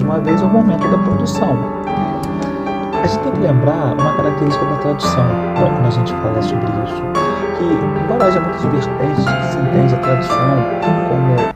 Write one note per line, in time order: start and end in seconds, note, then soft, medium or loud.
0.00 0.83 D2 medium
0.00 0.83 A2 medium
0.00 0.41 A3 soft
0.00 0.28 D4 medium
0.00 0.14 E4 soft
0.00 0.29 A4 medium
0.00 0.24 D5 medium
0.00 0.83 E5 medium
0.00 0.27 A5 medium
0.00 0.27 D6 medium
0.00 0.83 E6 medium
0.14 0.27 E4 soft
0.27 0.49 D4 medium
0.27 0.78 A4 medium
0.27 0.81 A5 medium
0.41 0.62 A3 medium
0.55 0.76 D4 medium
0.69 0.82 A3 soft
0.81 1.85 E1 medium
0.81 1.85 E2 medium
0.81 1.31 C#5 medium
0.81 1.34 C#6 medium
0.95 1.16 G3 soft
1.09 1.30 C#4 medium
1.23 1.35 D4 soft
1.35 1.56 C#4 medium
1.35 1.84 A4 medium
1.35 1.88 A5 medium
1.49 1.70 G3 medium
1.63 1.83 C#4 medium
1.76 1.96 G3 medium
1.87 2.92 E2 medium
1.87 2.64 G4 medium
1.87 2.65 G5 medium
2.01 2.22 E3 medium
2.14 2.35 C#4 medium
2.27 2.41 D4 medium
2.40 2.62 C#4 medium
2.55 2.76 G3 soft
2.66 2.89 C#4 medium
2.66 2.92 G4 medium
2.66 2.94 G5 medium
2.81 2.94 G3 soft
2.93 3.97 D2 medium
2.93 3.96 A4 medium
2.93 3.99 A5 medium
3.08 3.29 A3 medium
3.21 3.42 D4 medium
3.34 3.47 E4 soft
3.47 3.68 D4 medium
3.61 3.82 A3 medium
3.74 3.95 D4 medium
3.88 4.01 A3 medium
3.99 5.02 E2 medium
3.99 4.49 C#5 medium
3.99 4.49 C#6 medium
4.14 4.35 G3 medium
4.26 4.47 G4 medium
4.39 4.52 A4 medium
4.50 4.74 G4 medium
4.50 5.01 C#5 medium
4.50 5.04 C#6 medium
4.65 4.87 G3 medium
4.79 5.00 G4 medium
4.91 5.05 G3 medium
5.03 6.07 F1 medium
5.03 6.07 F2 medium
5.03 5.54 D5 medium
5.03 5.56 D6 loud
5.18 5.39 F3 medium
5.30 5.52 F4 medium
5.43 5.57 G4 medium
5.56 5.79 F4 medium
5.56 6.85 A4 medium
5.56 6.88 A5 medium
5.71 5.92 F3 medium
5.84 6.05 F4 medium
5.96 6.18 F3 medium
6.10 7.12 F2 medium
6.23 6.45 D3 medium
6.36 6.58 F4 medium
6.51 6.63 G4 medium
6.63 6.84 F4 medium
6.76 6.97 F3 medium
6.90 7.11 F4 medium
7.03 7.16 F3 medium
7.15 8.18 E1 medium
7.15 8.18 E2 medium
7.15 8.17 C#5 medium
7.15 8.21 C#6 loud
7.28 7.49 G3 medium
7.42 7.63 G4 medium
7.55 7.68 A4 medium
7.69 7.90 G4 medium
7.83 8.03 G3 medium
7.96 8.16 G4 medium
8.08 8.29 G3 medium
8.20 8.42 E3 medium
8.20 9.22 E5 medium
8.20 9.26 E6 loud
8.36 8.56 G3 medium
8.49 8.69 G4 medium
8.63 8.75 A4 medium
8.76 8.96 G4 medium
8.90 9.09 G3 medium
9.02 9.22 G4 medium
9.16 9.27 G3 medium
9.27 10.29 D2 medium
9.27 10.01 F5 medium
9.27 10.05 F6 loud
9.40 9.61 F3 medium
9.52 9.73 F4 medium
9.65 9.78 G4 medium
9.78 9.99 F4 medium
9.92 10.13 F3 medium
10.03 10.26 F4 medium
10.03 10.29 E5 medium
10.03 10.31 E6 loud
10.18 10.39 F3 medium
10.30 10.53 A2 medium
10.30 10.81 D5 medium
10.30 10.84 D6 loud
10.44 10.66 F3 medium
10.57 10.79 F4 medium
10.70 10.84 G4 medium
10.82 11.06 F4 medium
10.82 11.35 A4 medium
10.82 11.36 A5 loud
10.98 11.20 F3 medium
11.11 11.33 F4 medium
11.25 11.39 F3 medium
11.38 11.51 C2 medium
11.38 11.51 A4 medium
11.38 11.51 A5 loud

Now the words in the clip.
uma vez, ao momento da produção. A gente tem que lembrar uma característica da tradução, pra, quando a gente fala sobre isso, que embora haja muitas vertentes que se entende a tradução como